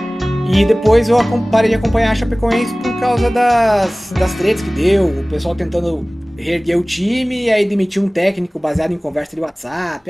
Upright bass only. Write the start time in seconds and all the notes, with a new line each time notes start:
0.20 C#2
0.86 A1
1.19 G#1
1.71 G#1
1.85 G1
2.84 A1
3.50 G1
4.16 D2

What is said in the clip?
E depois eu parei de acompanhar a Chapecoense por causa das, das tretas que deu, o pessoal tentando reerguer o time, e aí demitiu um técnico baseado em conversa de WhatsApp.